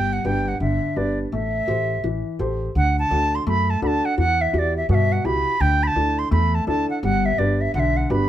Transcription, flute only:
Already playing: G5
0.13 F#5
0.26 G5
0.48 F#5
0.61 E5
0.97 D5
1.33 E5
2.77 F#5
2.99 A5
3.35 C6
3.48 B5
3.70 A5
3.84 A5 B5
4.05 F#5
4.18 F#5
4.41 E5
4.55 D5 E5
4.77 E5
4.91 E5 F#5
5.12 F#5
5.25 B5
5.61 G5
5.83 B5
5.87 A5
6.19 C6
6.32 B5
6.55 A5
6.68 A5
6.90 F#5
7.03 F#5
7.26 E5
7.39 D5
7.61 E5
7.75 F#5
7.80 E5
7.97 F#5
8.11 B5

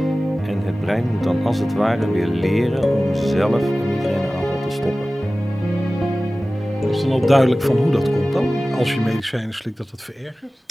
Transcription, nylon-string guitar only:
Already playing: G#2 D#3 G#3 C4 C5
0.38 G#2
0.80 D#3
1.21 C4
2.02 D#4
2.42 D#3
2.83 C#3
3.22 G#3
3.62 F4
4.43 G#4
4.83 G#3
5.22 G#2
5.62 F3
6.02 F4
6.42 G#2
6.81 D#3
7.22 C4
7.63 C#3
8.03 G#3
8.44 F4

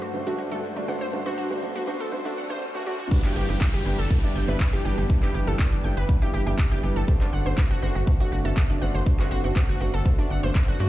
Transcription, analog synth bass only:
3.24 G1
3.36 G1
3.49 G1
3.74 G1
3.86 G1
3.99 G1
4.23 G1
4.35 G1
4.48 G1
4.73 G1
4.85 G1
4.98 G1
5.23 G1
5.34 G1
5.47 G1
5.72 G1
5.84 G1
5.97 G1
6.22 G1
6.34 G1
6.47 G1
6.71 G1
6.83 G1
6.96 G1
7.21 G1
7.33 G1
7.46 G1
7.71 G1
7.82 G1
7.95 G1
8.20 G1
8.32 G1
8.45 G1
8.70 G1
8.82 G1
8.95 G1
9.19 G1
9.31 G1
9.44 G1
9.69 G1
9.81 G1
9.94 G1
10.18 G1
10.30 G1
10.43 G1
10.68 G1
10.80 G2

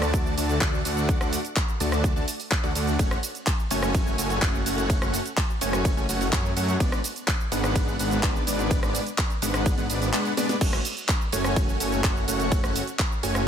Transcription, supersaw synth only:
Already playing: A3 D4 F#4 D5 A5
0.37 A3 D4 F#4 D5 A5
0.85 A3 D4 F#4 D5 F#5
1.21 A3 D4 F#4 D5 F#5
1.80 A3 D4 F#4 D5 A5
2.16 A3 D4 F#4 D5 A5
2.64 A3 D4 F#4 D5 F#5
2.75 A3 D4 F#4 D5 F#5
2.99 A3 C#4 F#4 C#5 F#5
3.71 A3 C#4 F#4 C#5 G#5
4.18 A3 C#4 F#4 C#5 G#5
4.42 A3 C#4
4.66 A3 C#4 F#4 C#5 F#5
5.02 A3 C#4 F#4 C#5 F#5
5.61 A3 C#4 F#4 C#5 G#5
5.97 A3 C#4 F#4 C#5 G#5
6.09 A3 C#4 F#4 C#5 F#5
6.33 A3 C#4 F#4 C#5 G#5
6.57 A3 C#4 F#4 C#5 F#5
6.80 G#3 B3 D4 B4 D5
7.52 G#3 B3 D4 B4 F#5
7.99 G#3 B3 D4 B4 F#5
8.23 G#3 B3 D4 B4 D5
8.47 G#3 B3 D4 B4 D5
8.83 G#3 B3 D4 B4 D5
9.42 G#3 B3 D4 B4 F#5
9.78 G#3 B3 D4 B4 F#5
9.90 G#3 B3 D4 B4 D5
10.14 G#3 B3 D4 B4 F#5
10.37 G#3 B3 D4 B4 D5
10.61 A3 C#4 F#4 F#5
11.33 A3 C#4 F#4 C#5 G#5
11.80 A3 C#4 F#4 C#5 G#5
12.28 A3 C#4 F#4 C#5 F#5
12.64 A3 C#4 F#4 C#5 F#5
13.23 A3 C#4 F#4 C#5 G#5

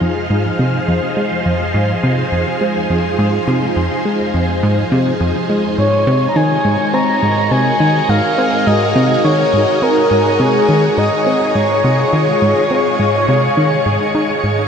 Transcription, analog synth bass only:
0.01 F2
0.30 G#2
0.59 C3
0.88 F2
1.17 G#3
1.46 F2
1.74 G#2
2.03 C3
2.32 F2
2.61 G#3
2.90 F2
3.19 G#2
3.48 C3
3.76 F2
4.05 G#3
4.34 F2
4.63 G#2
4.92 C3
5.21 F2
5.49 G#3
5.78 G#2
6.07 C3
6.36 D#3
6.65 G#2
6.94 C4
7.23 G#2
7.51 C3
7.80 D#3
8.09 G#2
8.38 C4
8.67 G#2
8.96 C3
9.24 D#3
9.53 G#2
9.82 C4
10.11 G#2
10.40 C3
10.69 D#3
10.98 G#2
11.26 C4
11.55 G#2
11.84 C3
12.13 D#3
12.42 G#2
12.71 C4
12.99 G#2
13.28 C3
13.57 D#3
13.86 G#2
14.15 D#4
14.44 G#2

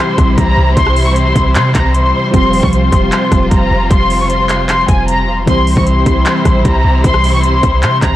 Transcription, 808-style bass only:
0.18 A#1
0.38 C2
0.57 C2
0.77 C2
1.36 C2
1.55 C3
1.75 C2
2.34 F1
2.63 C2
2.93 F1
3.32 F1
3.51 F1
3.71 F1
3.90 F1
4.89 F1
5.28 E1
5.38 F1
5.47 C2
5.67 C#2
5.77 C2
6.06 C2
6.45 A#1
6.65 C2
6.85 C2
7.04 C2
7.63 C2
7.83 C3
8.02 C2

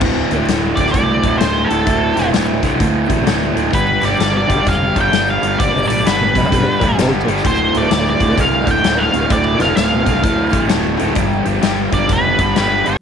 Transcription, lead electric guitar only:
0.76 D5
0.92 D5
1.38 C5
1.64 A4
3.75 B4
4.05 D5
4.37 D5
4.68 F5
5.01 G5
5.30 F5
5.59 D5
5.88 D5
6.07 B4
7.47 C5
7.77 D5
8.10 D5
8.41 F5
8.71 G5
8.99 F5
9.32 D5
9.62 F5
9.77 F5
11.94 D5
12.13 B4
12.58 B4
12.87 C#5

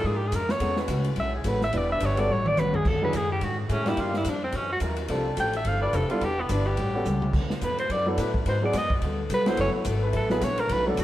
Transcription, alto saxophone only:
0.07 G#4
0.16 G4
0.27 G#4
0.36 A#4
0.51 C#5
1.20 E5
1.36 G#4
1.48 B4
1.64 E5
1.78 D5
1.92 E5
2.05 C#5
2.20 D5
2.32 C#5
2.48 D5
2.59 B4
2.76 G#4
2.89 A4
3.05 B4
3.17 G#4
3.33 G4
3.44 F#4
3.60 A3
3.73 C#4
3.89 E4
4.01 F4
4.17 E4
4.30 D4
4.44 C4
4.57 C#4
4.73 F#4
5.40 G5
5.57 E5
5.68 F5
5.83 D5
5.96 A4
6.11 F4
6.24 G4
6.41 B3
6.52 D4
6.67 G4
7.64 B4
7.80 C5
7.92 D5
8.49 C5
8.65 D5
8.77 D#5
9.34 B4
9.49 C5
9.61 C#5
10.17 A4
10.31 B4
10.44 C#5
10.60 A#4
10.72 B4
10.88 D4
11.00 F#4

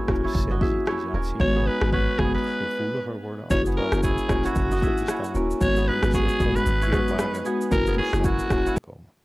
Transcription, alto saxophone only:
1.41 C#5
1.67 B4
1.93 B4
2.19 G#4
2.35 B4
3.51 C#5
3.77 A#4
4.04 G#4
4.45 F#4
5.62 C#5
5.88 B4
6.14 G#4
6.56 B4
7.72 A#4
7.98 G#4
8.19 G#4
8.25 F#4

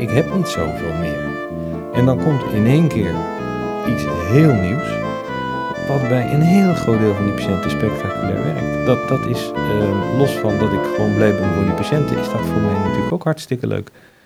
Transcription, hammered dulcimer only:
0.29 A3 D4 F4 A4
0.77 A3 D4 F4 A4
1.25 A3 D4 F4 A4
1.72 A3 D4 F4 A4
2.19 A3 C4 F4 A4
2.67 A3 C4 F4 A4
3.14 G#3 B3 E4 G#4
3.61 G#3 B3 E4 G#4
4.08 A3 D4 F4 A4
4.56 A3 D4 F4 A4
5.04 A3 C4 E4 A4
5.52 A3 C4 E4 A4
5.98 A3 C4 F4 A4
6.46 A3 C4 F4 A4
6.93 G#3 B3 E4 G#4
7.42 G#3 B3 E4 G#4
7.89 A3 D4 F4 A4
8.37 A3 D4 F4 A4
8.84 A3 D4 F4 A4
9.32 A3 D4 F4 A4
9.79 F3 A3 D4 F4 A4
10.26 F3 A3 D4 F4 A4
10.74 F3 A3 D4 F4 A4
11.20 F3 A3 D4 F4 A4
11.68 E3 G#3 B3 E4 G#4
12.15 E3 G#3 B3 E4 G#4
12.63 E3 G#3 B3 E4 G#4

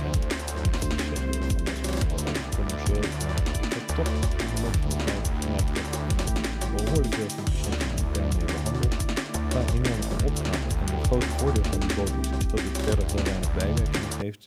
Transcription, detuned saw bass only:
Already playing: D2
0.31 D2
2.01 D2
2.52 D2
3.04 D2
3.89 D2
4.40 A1
4.74 D2
5.25 D2
5.76 D2
7.47 D2
7.98 D2
8.49 D2
9.34 D2
9.85 A1
10.20 D2
10.71 D2
11.22 D2
12.92 D2
13.43 D2
13.95 D2

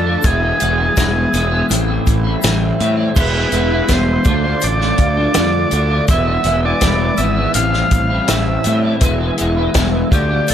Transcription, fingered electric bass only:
Already playing: F2
0.24 E1
0.62 E1
0.97 E1
1.34 E1
1.70 A1
2.07 A1
2.44 A1
2.80 A2
3.17 E1
3.52 E1
3.90 E1
4.26 D2
4.63 A1
4.99 D2
5.37 F2
5.72 D2
6.09 E1
6.44 E1
6.82 E1
7.18 G#1
7.55 A1
7.91 A1
8.30 A1
8.66 A2
9.02 E1
9.41 E1
9.75 E1
10.12 D2
10.50 A1

